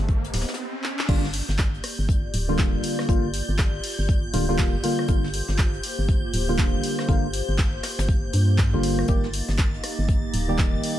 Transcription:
Already playing: analog synth pad A#3 D#4 G4 F5, ambient pad G4 C5 D#5 A5, riser
0.00 fm bass G1
0.08 kick, closed hi-hat
0.24 closed hi-hat
0.34 fm bass D1, snare, closed hi-hat, open hi-hat
0.41 snare, closed hi-hat
0.48 snare, closed hi-hat
0.54 snare, closed hi-hat
0.84 clap
0.99 clap
1.08 fm bass G1, synth stab D3 G3 A#3 F4, analog synth pad A#3 F4 G4 D5, string machine G6, kick, closed hi-hat, crash
1.24 snare
1.33 closed hi-hat, open hi-hat
1.49 fm bass G1, snare
1.59 kick, snare, clap, closed hi-hat
1.74 closed hi-hat
1.83 cross-stick, closed hi-hat, open hi-hat
1.99 fm bass G1
2.09 kick, closed hi-hat
2.34 fm bass D1, closed hi-hat, open hi-hat
2.48 synth stab D3 G3 A#3 F4
2.59 kick, snare, clap, closed hi-hat
2.74 fm bass G1
2.83 closed hi-hat, open hi-hat
2.99 cross-stick, snare
3.08 fm bass G1, synth stab D3 G3 A#3 F4, kick, closed hi-hat
3.34 closed hi-hat, open hi-hat
3.49 fm bass G1
3.59 kick, snare, clap, closed hi-hat
3.83 open hi-hat
3.99 fm bass G1
4.09 kick, closed hi-hat
4.33 fm bass D1, synth stab D3 G3 A#3 F4, closed hi-hat, open hi-hat
4.49 synth stab D3 G3 A#3 F4
4.58 kick, snare, clap, closed hi-hat
4.74 fm bass G1
4.83 synth stab D3 G3 A#3 F4, closed hi-hat, open hi-hat
4.99 cross-stick
5.08 fm bass G1, synth stab D3 G3 A#3 F4, analog synth pad C5, kick, closed hi-hat
5.24 snare
5.33 closed hi-hat, open hi-hat
5.48 fm bass G1, snare
5.58 kick, snare, clap, closed hi-hat
5.74 closed hi-hat
5.83 closed hi-hat, open hi-hat
5.99 fm bass G1
6.09 kick, closed hi-hat
6.33 fm bass D1, closed hi-hat, open hi-hat
6.48 synth stab D3 G3 A#3 F4
6.58 kick, snare, clap, closed hi-hat
6.74 fm bass G1
6.84 closed hi-hat, open hi-hat
6.98 cross-stick, snare
7.08 fm bass G1, synth stab D3 G3 A#3 F4, kick, closed hi-hat
7.33 closed hi-hat, open hi-hat
7.49 fm bass G1
7.58 kick, snare, clap, closed hi-hat
7.83 cross-stick, snare, closed hi-hat, open hi-hat
7.99 fm bass G1, snare, closed hi-hat
8.09 kick, closed hi-hat
8.33 fm bass G2, closed hi-hat, open hi-hat
8.58 kick, snare, clap, closed hi-hat
8.73 fm bass G1, synth stab D3 G3 A#3 F4
8.83 closed hi-hat, open hi-hat
8.99 cross-stick
9.08 fm bass G1, synth stab D#3 G3 A#3 G4, analog synth pad D#4 G4 D#5, string machine A6, kick, closed hi-hat
9.24 snare
9.33 closed hi-hat, open hi-hat
9.48 fm bass G1, snare
9.58 kick, snare, clap, closed hi-hat
9.74 closed hi-hat
9.84 cross-stick, closed hi-hat, open hi-hat
9.99 fm bass G1
10.09 kick, closed hi-hat
10.33 fm bass D1, closed hi-hat, open hi-hat
10.48 synth stab D#3 G3 A#3 G4
10.59 kick, snare, clap, closed hi-hat
10.74 fm bass G1
10.84 closed hi-hat, open hi-hat

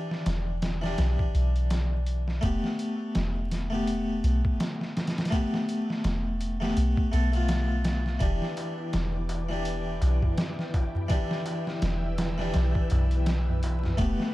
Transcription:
Already playing: harpsichord E3 D4 G4
0.11 snare
0.26 808-style bass E1, snare, closed hi-hat
0.62 snare, closed hi-hat
0.82 harpsichord E3 D4, snare
0.86 harpsichord G4
0.98 808-style bass B1, snare, closed hi-hat
1.19 kick
1.35 808-style bass B1, closed hi-hat
1.56 closed hi-hat
1.70 snare, closed hi-hat
2.06 closed hi-hat
2.28 snare
2.41 808-style bass E1, harpsichord A3 B3 G4, kick, closed hi-hat
2.64 snare
2.79 closed hi-hat
3.15 808-style bass E1, snare, closed hi-hat
3.52 snare, closed hi-hat
3.70 harpsichord A3 B3
3.74 harpsichord G4
3.87 closed hi-hat
4.24 808-style bass B1, closed hi-hat
4.45 kick
4.60 snare, closed hi-hat
4.81 snare
4.97 snare, closed hi-hat
5.07 snare, closed hi-hat
5.18 snare, closed hi-hat
5.25 snare, closed hi-hat
5.30 harpsichord A3 B3 G4, kick, closed hi-hat
5.54 snare
5.69 closed hi-hat
5.90 snare
6.04 808-style bass E1, snare, closed hi-hat
6.41 closed hi-hat
6.60 harpsichord A3 B3 G4, snare
6.77 808-style bass B1, closed hi-hat
6.97 kick
7.12 808-style bass B1, harpsichord A3 B3 A4, closed hi-hat
7.32 harpsichord A3 B3, closed hi-hat
7.36 harpsichord F4
7.49 snare, closed hi-hat
7.84 snare, closed hi-hat
8.06 snare
8.19 808-style bass E1, harpsichord E3 D4 G4, string machine E4 B4 G5 D6, kick, closed hi-hat, darbuka tek
8.42 snare
8.57 closed hi-hat, darbuka tek
8.79 darbuka tek
8.92 808-style bass E1, snare, closed hi-hat, darbuka tek
9.29 closed hi-hat, darbuka tek
9.49 harpsichord E3 D4 G4, darbuka tek
9.65 closed hi-hat, darbuka tek
10.01 808-style bass B1, closed hi-hat, darbuka tek
10.22 kick, darbuka tek, darbuka dum
10.38 snare, closed hi-hat, darbuka tek
10.59 snare
10.74 kick, closed hi-hat, darbuka tek
10.95 darbuka tek, darbuka dum
11.08 harpsichord E3 D4 G4, string machine E6, kick, closed hi-hat, darbuka tek
11.31 snare
11.46 closed hi-hat, darbuka tek
11.67 snare, darbuka tek
11.82 808-style bass E1, snare, closed hi-hat, darbuka tek
12.18 snare, closed hi-hat, darbuka tek
12.38 harpsichord E3 D4 G4, snare, darbuka tek
12.54 808-style bass B1, snare, closed hi-hat
12.75 kick
12.90 808-style bass B1, closed hi-hat, darbuka tek, darbuka dum
13.11 closed hi-hat, darbuka tek
13.26 snare, closed hi-hat, darbuka tek
13.50 darbuka dum
13.63 closed hi-hat, darbuka tek
13.84 snare, darbuka tek, darbuka dum
13.98 808-style bass E1, harpsichord A3 B3 G4, string machine G4 A5 D6, kick, closed hi-hat, darbuka tek
14.20 snare

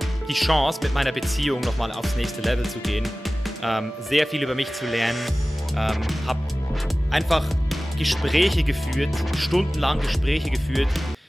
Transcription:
Already playing: string section D3 F3 A3 E4, grand piano A4, riser
0.01 kick, snare, closed hi-hat
0.21 grand piano A4
0.31 closed hi-hat
0.41 string section C3 E3 E4, kick, snare, closed hi-hat
0.72 closed hi-hat
0.82 kick, snare, closed hi-hat
1.02 closed hi-hat
1.23 kick, snare, closed hi-hat
1.43 closed hi-hat
1.63 kick, snare, closed hi-hat
1.94 closed hi-hat
2.04 string section G3 F4, grand piano D5, kick, snare, closed hi-hat
2.24 snare
2.34 closed hi-hat
2.44 kick, snare, closed hi-hat
2.64 snare, closed hi-hat
2.85 grand piano D5, kick, snare, closed hi-hat
3.05 snare, closed hi-hat
3.25 kick, snare, closed hi-hat
3.46 snare
3.56 closed hi-hat
3.66 grand piano D5
4.06 grand piano D5
4.47 grand piano D5, reverse cymbal
4.67 grand piano D5
4.88 grand piano D5
5.08 grand piano D5
5.28 wobble bass D2, string section D3 F3 A3 E4, kick, closed hi-hat, crash
5.59 closed hi-hat
5.69 closed hi-hat
5.89 wobble bass D2, closed hi-hat
6.09 wobble bass D2, snare, closed hi-hat
6.29 wobble bass D2, closed hi-hat
6.50 wobble bass C2, closed hi-hat
6.70 wobble bass F1
6.80 closed hi-hat
6.90 wobble bass D2, kick, closed hi-hat
7.21 kick, closed hi-hat
7.31 closed hi-hat
7.51 wobble bass D2, kick, closed hi-hat
7.71 snare, closed hi-hat
7.92 closed hi-hat
8.12 wobble bass D2, closed hi-hat
8.42 closed hi-hat
8.52 wobble bass D2, kick, closed hi-hat
8.83 closed hi-hat
8.93 closed hi-hat
9.13 wobble bass D2, closed hi-hat
9.33 wobble bass D2, snare, closed hi-hat
9.54 wobble bass D2, closed hi-hat
9.74 wobble bass C2, closed hi-hat
9.94 wobble bass F1
10.04 closed hi-hat
10.15 wobble bass D2, kick, closed hi-hat
10.45 kick, closed hi-hat
10.55 closed hi-hat
10.75 wobble bass D2, kick, closed hi-hat
10.96 snare, closed hi-hat

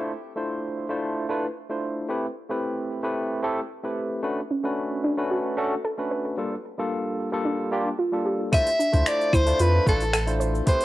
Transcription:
Already playing: tine electric piano A3 D4 E4 F4 C5
0.36 tine electric piano A3 D4 E4 F4 C5
0.89 tine electric piano A3 D4 E4 F4 C5
1.29 tine electric piano A3 D4 E4 F4 B4
1.69 tine electric piano A3 D4 E4 F4 C5
2.09 tine electric piano A3 C4 E4 G4 B4
2.49 tine electric piano A3 C4 E4 G4 B4
3.03 tine electric piano A3 C4 E4 G4 B4
3.42 tine electric piano A3 C4 E4 G4 A4
3.83 tine electric piano A3 C4 E4 G4 B4
4.23 tine electric piano A3 C#4 D4 F#4 B4
4.51 synth pluck C#4
4.64 tine electric piano A3 C#4 D4 F#4 B4
5.04 synth pluck D4
5.17 tine electric piano A3 C#4 D4 F#4 B4
5.31 synth pluck F#4
5.57 tine electric piano A3 C#4 D4 F#4 A4
5.84 synth pluck A4
5.98 tine electric piano A3 C#4 D4 F#4 B4
6.11 synth pluck B4
6.37 tine electric piano G3 A#3 D4 F4 A4
6.78 tine electric piano G3 A#3 D4 F4 A4
7.32 tine electric piano G3 A#3 D4 F4 A4
7.45 synth pluck D4
7.71 tine electric piano G3 A#3 D4 F4 G4
7.99 synth pluck F4
8.12 tine electric piano G3 A#3 D4 F4 A4
8.26 synth pluck G4
8.52 tine electric piano A3 D4 E4 F4 C5, soprano saxophone E5, kick, open hi-hat, cabasa, claves
8.67 open hi-hat
8.79 synth pluck D4, cabasa
8.92 sub bass D2, tine electric piano A3 D4 E4 F4 C5, kick, open hi-hat, cabasa
9.06 soprano saxophone D5, finger snap, open hi-hat, cabasa
9.21 cabasa
9.33 sub bass D2, synth pluck E4, soprano saxophone C5, kick, cabasa, claves
9.46 tine electric piano A3 D4 E4 F4 C5, open hi-hat, cabasa
9.59 sub bass F2, synth pluck F4, soprano saxophone B4, open hi-hat, cabasa
9.86 sub bass A1, tine electric piano A3 D4 E4 F4 B4, soprano saxophone A4, kick, cabasa
10.01 open hi-hat, cabasa
10.13 synth pluck A4, finger snap, open hi-hat, cabasa, claves
10.26 tine electric piano A3 D4 E4 F4 C5, open hi-hat, cabasa
10.40 synth pluck C5, cabasa
10.55 cabasa
10.66 tine electric piano A3 C4 E4 G4 B4, soprano saxophone C5, kick, open hi-hat, cabasa
10.81 open hi-hat

